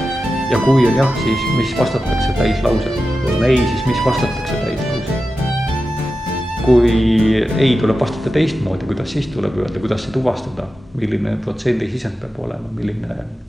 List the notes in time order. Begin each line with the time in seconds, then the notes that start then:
Already playing: C4 G5
0.23 A1 E3 G3 C4 E4 A4 A5
0.54 E3 G3 C4 E4 A4 B5
0.85 E3 G3 C4 E4 A4 A5
1.02 D4 B5
1.15 E1 E3 G3 C4 E4 A4 C6
1.46 E3 G3 C4 E4 A4
1.75 E3 G3 C4 E4 A4 E5
2.06 F1 F3 C4 D#4 A4 G5
2.36 F3 A3 C4 D#4 A4 F5
2.66 F3 C4 D#4 A4 D5
2.95 C2 D#3 F3 C4 D#4 A4 C5
3.27 F3 A3 C4 D#4 A4 D#5
3.57 F3 C4 D#4 A4 A5
3.85 E1 E3 B3 D4 G#4 B4 B5
4.17 E3 B3 D4 G#4 B4 G#5
4.46 E3 G#3 B3 D4 G#4 B4 E5
4.76 A1 E3 G3 C4 E4 A4 D5
5.07 B1 E3 G3 C4 E4 A4 E5
5.37 C2 E3 G3 C4 E4 A4 G5
5.67 D2 D3 F3 C4 D4 A4 A5
5.85 A5
5.99 D3 F3 C4 D4 A4
6.26 F2 F3 C4 D#4 A4
6.57 B1 B2 F3 A3 D4 A4 B4
6.87 B2 F3 A3 D4 A4 B4
7.18 A#1 F3 G#3 D4 F4 A#4
7.47 A1 A2 E3 G3 C4 E4 A4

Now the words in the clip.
Ja kui on jah, siis mis vastatakse täislause, kui on ei, siis mis vastatakse täislause. kui ei tuleb vastata teistmoodi, kuidas siis tuleb öelda, kuidas see tuvastada, milline protsendi sisend peab olema, milline